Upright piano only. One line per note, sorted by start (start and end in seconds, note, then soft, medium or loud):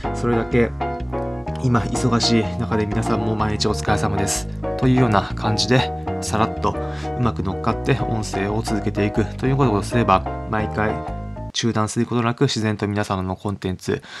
0.04 0.77 G#2 medium
0.04 0.18 B3 medium
0.04 0.19 F4 medium
0.04 0.19 G#4 medium
0.04 0.19 F5 medium
0.32 0.52 B3 medium
0.32 0.52 F4 medium
0.32 0.52 G#4 medium
0.32 0.52 F5 medium
0.80 0.95 B3 medium
0.80 0.95 F4 medium
0.80 0.95 G#4 medium
0.80 0.95 F5 loud
1.12 1.37 B3 medium
1.12 1.38 F4 medium
1.12 1.38 G#4 medium
1.12 1.38 C#5 medium
1.46 1.74 D#5 medium
1.46 1.74 G#5 medium
1.76 2.22 B4 medium
1.76 1.94 F5 medium
1.94 2.68 A#2 medium
1.94 2.09 D#4 medium
1.94 2.10 F4 medium
1.94 2.10 A#4 medium
1.94 2.10 F5 medium
2.22 2.43 D#4 medium
2.22 2.43 F4 medium
2.22 2.43 A#4 medium
2.22 2.43 F5 medium
2.43 2.71 D#5 medium
2.43 2.71 G#5 medium
2.71 3.05 F5 medium
2.71 3.17 A#5 medium
2.92 3.64 A#2 medium
3.05 3.29 D4 medium
3.05 3.30 F4 medium
3.05 3.20 A#4 medium
3.05 3.20 F5 medium
3.20 3.38 D5 medium
3.20 3.38 G#5 medium
3.39 3.67 F5 medium
3.39 3.67 A#5 medium
3.69 3.86 A#4 medium
3.69 4.14 F5 medium
3.87 4.60 D#3 medium
3.87 4.02 D#4 medium
3.87 4.02 F#4 medium
3.87 4.02 A#4 medium
3.87 4.02 F#5 medium
4.16 4.35 D#4 medium
4.16 4.35 F#4 medium
4.16 4.36 A#4 medium
4.16 4.36 F5 medium
4.63 4.78 D#4 medium
4.63 4.78 F#4 medium
4.63 4.78 A#4 medium
4.63 4.78 C#5 medium
4.96 5.21 D#4 medium
4.96 5.21 F#4 medium
4.96 5.22 A#4 medium
4.96 5.22 F5 medium
5.44 5.64 D#4 medium
5.44 5.64 F#4 medium
5.44 5.64 A#4 medium
5.44 5.65 G#5 medium
5.78 6.52 D#3 medium
5.78 5.93 D#4 medium
5.78 5.93 F#4 medium
5.78 5.93 A#4 medium
5.78 5.94 F#5 medium
6.06 6.21 D#4 medium
6.06 6.22 F#4 medium
6.06 6.22 A#4 medium
6.06 6.22 F5 medium
6.39 6.60 D#4 medium
6.39 6.60 F#4 medium
6.39 6.60 A#4 medium
6.39 6.60 F5 medium
6.73 6.89 D#4 medium
6.73 6.89 F#4 medium
6.73 6.89 A#4 medium
6.73 6.89 D5 medium
7.03 7.23 D#4 medium
7.03 7.23 F#4 medium
7.03 7.23 A#4 medium
7.03 7.23 F#5 medium
7.51 7.61 D#4 medium
7.51 7.61 F#4 medium
7.51 7.61 A#4 medium
7.51 7.62 F#5 medium
7.69 8.44 B2 medium
7.69 7.85 D#4 medium
7.69 7.85 F#4 medium
7.69 7.85 B4 medium
7.69 7.85 F#5 medium
7.99 8.14 D#4 medium
7.99 8.14 F#4 medium
7.99 8.14 B4 medium
7.99 8.14 F#5 medium
8.33 8.53 D#4 medium
8.33 8.53 F#4 medium
8.33 8.53 B4 medium
8.33 8.53 F5 medium
8.67 8.82 D#4 medium
8.67 8.82 F#4 medium
8.67 8.82 B4 medium
8.67 8.82 F5 medium
8.96 9.15 D#4 medium
8.96 9.16 F#4 medium
8.96 9.15 B4 medium
8.96 9.13 D#5 medium
9.14 9.43 D#5 medium
9.14 9.42 G#5 medium
9.43 9.90 B4 soft
9.43 9.89 F#5 medium
9.62 10.36 A2 medium
9.62 9.77 D#4 medium
9.62 9.77 A4 medium
9.62 9.78 C5 medium
9.62 9.78 F5 medium
9.91 10.06 D#4 medium
9.91 10.06 A4 medium
9.91 10.07 C5 medium
9.91 10.07 D#5 medium
10.26 10.45 D#4 medium
10.26 10.45 A4 medium
10.26 10.45 C5 medium
10.26 10.45 F5 medium
10.58 10.74 D#4 medium
10.58 10.74 A4 medium
10.58 10.74 C5 medium
10.58 10.74 G5 medium
10.88 11.07 D#4 medium
10.88 11.08 A4 medium
10.88 11.06 C5 medium
10.88 11.05 F5 medium
11.07 11.35 C5 soft
11.07 11.35 F5 medium
11.36 11.50 D#5 soft
11.36 11.50 A5 medium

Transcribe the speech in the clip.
それだけ今忙しい中で皆さんも毎日お疲れ様です。というような感じで、さらっとうまく乗っかって音声を続けていくということをすれば毎回中断することなく自然と皆様のコンテンツ